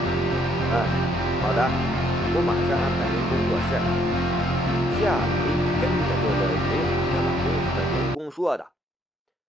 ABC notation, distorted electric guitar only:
X:1
M:3/4
L:1/8
Q:1/4=111
K:F
V:1 name="Distorted electric guitar"
[F,G,CG] [F,G,CG] [F,G,CG] [F,G,CG] [F,G,CG] [F,G,CG] | [F,A,CF] [F,A,CF] [F,A,CF] [F,A,CF] [F,A,CF] [F,A,CF] | [F,A,CF] [F,A,CF] [F,A,CF] [F,A,CF] [F,A,CF] [F,A,CF] | [F,B,DG] [F,B,DG] [F,B,DG] [F,B,DG] [F,B,DG] [F,B,DG] |
[F,G,CG] [F,G,CG] [F,G,CG] [F,G,CG] [F,G,CG] [F,G,CG] |]